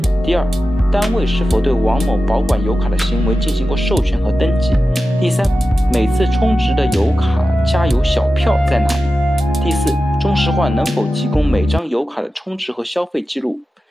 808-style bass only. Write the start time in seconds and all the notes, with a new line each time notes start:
0.04 F1
0.53 A1
0.80 F1
1.51 F#1
2.51 F#1
3.98 B1
4.73 B2
5.44 B1
5.71 B1
6.93 D2
7.91 C#2
11.34 D2